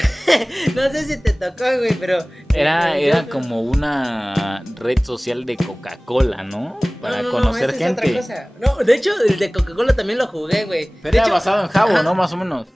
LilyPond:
\new DrumStaff \with { instrumentName = "Drums" } \drummode { \time 4/4 \tempo 4 = 97 <hh bd>8 hh8 <hh sn>8 hh8 <hh bd>8 hh8 <hh sn>8 hh8 | <hh bd>8 hh8 <hh sn>8 hh8 <hh bd>8 hh8 <hh sn>8 hh8 | <hh bd>8 hh8 <hh sn>8 hh8 <hh bd>8 hh8 <hh sn>8 hh8 | <hh bd>8 hh8 <hh sn>8 hh8 <hh bd>8 hh8 <hh sn>8 <hh bd>8 |
<hh bd>8 hh8 <hh sn>8 hh8 <hh bd>8 hh8 <hh sn>8 hh8 | }